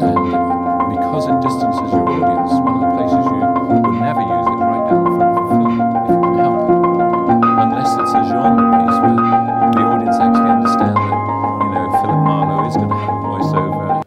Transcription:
felt piano
0.02 F2 F5
0.16 C6
0.33 F5
0.50 G5
0.66 F5
0.80 C6
0.96 F5
1.13 D#5
1.29 C3 F5
1.46 C6
1.61 F5
1.78 C6
1.92 F2 F5
2.07 C6
2.22 F5
2.37 G5
2.51 C3 F5
2.67 C6
2.82 F5
2.97 D#5
3.12 C3 F5
3.26 C6
3.42 F5
3.56 C6
3.70 A#2 F5
3.84 C6
4.00 F5
4.16 G5
4.30 F5
4.46 C6
4.61 F5
4.76 D#5
4.90 F3 F5
5.06 C6
5.20 F5
5.37 C6
5.50 A#2 F5
5.65 C6
5.79 F5
5.95 G5
6.09 F3 F5
6.23 C6
6.38 F5
6.54 D#5
6.68 F3 F5
6.83 C6
6.99 F5
7.13 C6
7.28 A#2 G5
7.43 D#6
7.58 G5
7.72 G#5
7.85 G5
7.99 D#6
8.14 G5
8.30 F5
8.44 A#3 G5
8.58 D#6
8.73 G5
8.88 D#6
9.03 A#2 G5
9.18 D#6
9.32 G5
9.48 G#5
9.61 A#3 G5
9.77 D#6
9.91 G5
10.07 F5
10.20 A#3 G5
10.35 D#6
10.49 G5
10.65 D#6
10.80 G#2 G#5
10.96 C6
11.12 G#5
11.29 A#5
11.44 G#5
11.61 C6
11.76 G#5
11.94 G5
12.09 D#3 G#5
12.26 C6
12.42 G#5
12.58 C6
12.74 G#2 G#5
12.91 C6
13.08 G#5
13.24 A#5
13.40 D#3 G#5
13.57 C6
13.72 G#5
13.89 G5

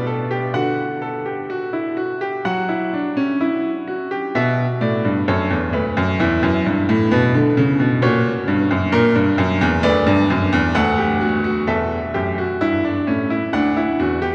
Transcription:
grand piano
Already playing: B2 D5
0.07 A4
0.31 G4
0.54 D3 F#4 F#5
1.02 A4
1.26 G4
1.50 F#4
1.73 E4
1.97 F#4
2.21 G4
2.45 F#3 F#4 F#5
2.69 E4
2.93 D4
3.17 C#4
3.41 E4
3.87 F#4
4.11 G4
4.35 B2 F#4 E5
4.81 A2 D5
5.05 G2
5.28 F#2 A4 C#5
5.50 E2
5.73 D2 B4
5.97 F#2
6.19 E2 E4
6.43 F#2
6.66 G2
6.89 A2
7.11 B2 B4
7.34 D3
7.57 C#3
7.80 B2
8.02 A#2 F#4 C#5
8.48 G2
8.71 F#2
8.92 A#2 A#4
9.15 G2
9.38 F#2
9.61 E2
9.83 D2 B4 D5
10.06 G2
10.30 F#2
10.53 E2
10.75 D2 A4 F#5
10.98 G4
11.21 F#4
11.44 F#4
11.67 E2 A4 E5
12.14 F#2 G4
12.38 F#4
12.61 G2 E4
12.84 D4
13.07 A2 C#4
13.30 E4
13.53 D2 D4 F#5
13.76 E4
13.99 E2 F#4
14.22 G4

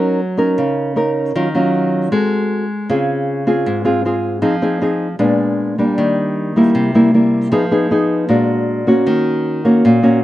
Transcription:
nylon-string guitar
Already playing: F#3 C#4 D#4 A#4
0.37 C#4 D#4 A#4
0.58 C#3
0.96 C#4 D#4 A#4
1.35 D#3 F#3 C#4 F4
1.55 F#3 C#4 F4
2.12 G#3 C4 F#4 A4
2.90 C#3 C4 F4 G#4
3.47 C4 F4 G#4
3.66 G#2
3.85 C4 F4 G#4
4.05 C4 F4 G#4
4.42 F3 C4 D#4 G#4
4.62 C4 D#4 G#4
4.81 C4 D#4 G#4
5.19 A#2 G#3 B3 D4
5.78 G3 A#3 D4
5.98 D#3
6.56 G3 A#3 E4
6.75 C3
6.94 G3 A#3 E4
7.14 G3 A#3 E4
7.52 F3 B3 D#4 G#4
7.71 B3 D#4 G#4
7.91 B3 D#4 G#4
8.29 A#2 G#3 D4 F#4
8.87 A#3 C#4 F#4
9.07 D#3
9.65 A#3 C#4 F#4
9.85 A#2
10.03 A#3 C#4 F#4

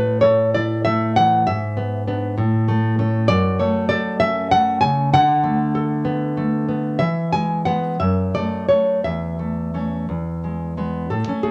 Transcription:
nylon-string guitar
Already playing: A2 A3 B4
0.21 A4 C#5
0.55 E4 D5
0.85 A3 E5
1.16 E3 F#5
1.47 G#2 E5
1.77 B3
2.08 B3 D4
2.38 A2
2.68 A3
2.99 A3 C#4
3.28 F#2 D5
3.59 A3 C#5
3.89 A4 D5
4.20 C#4 E5
4.51 A3 F#5
4.81 C#3 G#5
5.13 D3 F#5
5.44 A3
5.75 A4
6.05 B3
6.37 A3
6.69 B3
6.99 E3 E5
7.33 G#3 G#5
7.65 G#3 B3 F#5
8.00 F#2 E5
8.35 A3 D5
8.69 A3 C#5
9.04 E2 E5
9.39 A3
9.74 A3 C#4
10.09 E2
10.44 G#3
10.77 G#3 B3
11.10 A2 A4
11.28 A3 C#4
11.43 A3 G#4

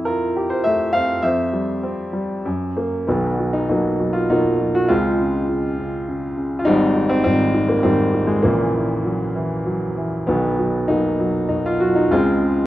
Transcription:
grand piano
Already playing: F2 E4 E5
0.05 F4 A#4
0.37 G4
0.50 C5
0.64 A3 E5
0.93 C4 F5
1.22 F2 C5 E5
1.53 G3
1.83 C4
2.13 G3
2.46 F#2
2.77 A#3
3.07 B1 B2 D#3 F#3 B3
3.39 F#3
3.53 D#4
3.69 B2 F#3 A#3 D#4
4.00 F#3
4.13 F4
4.30 B2 F#3 A#3 D#4
4.59 F#3
4.75 F#4
4.88 C#2 C#3 G#3 C4 F4
5.19 C#3
5.49 C#3
5.79 C#3
6.09 C#3
6.37 C#3
6.59 F4
6.65 G#1 G#2 G3 C4 D#4
6.96 D#3
7.09 C4
7.24 G#2 D#3 G3 C4
7.54 D#3
7.68 A#3
7.83 G#2 D#3 G3 C4
8.14 D#3
8.27 G#3
8.43 A#1 A#2 C#3 E3 A#3
8.74 E3
9.04 F#3
9.35 E3
9.66 F#3
9.98 E3
10.27 B1 B2 D#3 F#3 B3
10.59 F#3
10.88 B2 F#3 A#3 D#4
11.20 F#3
11.49 B2 D#4
11.66 F4
11.80 F#3 F#4
11.95 D#4
12.11 C#2 C#3 G#3 C4 F4
12.42 C#3

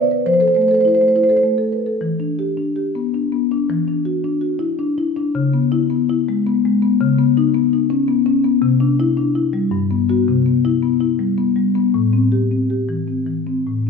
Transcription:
marimba
Already playing: C3 D5
0.11 B4
0.26 F3 C5
0.33 C5
0.40 A4 C5
0.48 C5
0.54 A3 C5
0.61 C5
0.68 A4 C5
0.74 C5
0.81 C5
0.85 E4 C5
0.95 C5
1.01 A3 C5
1.08 C5
1.15 E4 C5
1.23 C5
1.29 A4 C5
1.37 C5
1.43 A3
1.58 A4
1.72 B4
1.86 A4
2.01 E3
2.20 D4
2.39 G4
2.57 D4
2.76 G4
2.95 B3
3.14 D4
3.32 B3
3.51 D4
3.70 E3
3.88 D4
4.05 F#4
4.24 D4
4.41 F#4
4.59 E4
4.79 D4
4.98 E4
5.17 D4
5.35 C#3
5.54 B3
5.72 E4
5.90 B3
6.10 E4
6.29 G#3
6.47 B3
6.65 G#3
6.82 B3
7.01 C#3
7.19 B3
7.37 D#4
7.54 B3
7.73 D#4
7.90 C#4
8.08 B3
8.26 C#4
8.44 B3
8.62 C3
8.80 D4
9.00 E4
9.17 D4
9.35 E4
9.53 G3
9.71 G2
9.91 B3
10.09 B3 F#4
10.28 C3
10.46 B3
10.65 E4
10.82 B3
11.01 E4
11.19 G3
11.38 B3
11.56 G3
11.75 B3
11.94 A2
12.13 C4
12.32 G4
12.52 C4
12.70 G4
12.89 E3
13.08 C4
13.26 E3
13.47 C4
13.67 A2

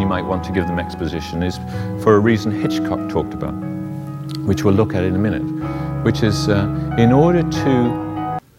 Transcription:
harp
Already playing: E2 C#4 E4 E5 G#5 B5
0.15 F#3
0.34 G#3
0.53 C#4 G#5
0.72 F#4
0.93 C#4
1.15 G#3
1.34 F#3
1.52 B2
1.72 G#2 B4
1.94 F#3
2.14 G#3
2.35 D#4
2.54 F#4
2.64 E5
2.74 D#4
2.97 G#3 D#5
3.17 F#3
3.38 D#3
3.61 C#3 C#5
3.83 G#3
4.07 D#4
4.29 E4
4.52 G#4
4.74 E4
4.96 D#4
5.18 G#3
5.41 E3
5.61 C#2 C#3 E4 G#4 C#5
5.78 E3
5.95 G#3
6.08 D#4
6.27 G#3 G#4 D#5
6.43 E3
6.57 G#3 E5
6.74 E3
6.90 G#3 F#5
7.05 E3
7.23 D#4
7.39 E3
7.53 G#1 G#2 B4 D#5 G#5
7.69 D#3
7.84 G#3 A#5
8.00 A#3
8.16 D#4 B4 D#5 F#5
8.32 G#4

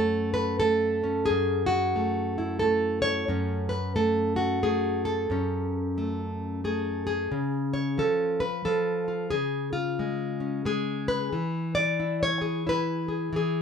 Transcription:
nylon-string guitar
Already playing: F#2 A3 C#4 A4
0.34 B4
0.60 A3 A4
1.04 C#4
1.26 G#4
1.30 F#2
1.66 F#4
1.96 A3
2.38 E4
2.59 A3 A4
3.02 C#5
3.28 F#2 C#4
3.69 B4
3.96 A3 A4
4.36 F#4
4.63 A3 G#4
5.05 A4
5.30 F#2 C#4
5.98 A3
6.64 A3 G#4
7.07 G#4
7.32 C#3
7.74 C#5
7.98 F3 A4
8.40 B4
8.65 F3 A4
9.08 F4
9.30 C#3 G#4
9.73 F4
9.99 G#3
10.40 C#4
10.65 G#3 G#4
11.08 B4
11.32 E3
11.75 D5
12.00 E4
12.23 C#5
12.41 G#4
12.67 E4 B4
13.08 G#4
13.33 E3 G#4

